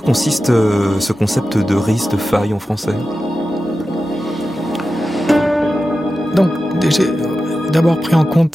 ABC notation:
X:1
M:4/4
L:1/16
Q:"Swing 16ths" 1/4=86
K:G#dor
V:1 name="Tonewheel organ"
[F,G,A,CD]2 [F,G,A,CD]4 z [F,G,A,CD]4 [F,G,A,CD]3 z2 | [E,G,A,CD]6 [E,G,A,CD]4 [E,G,A,CD]4- [E,G,A,CD] z | [D,G,B,DG]16 |]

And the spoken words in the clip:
consiste euh, ce concept de RIS de faille en français? Donc, d'abord pris en compte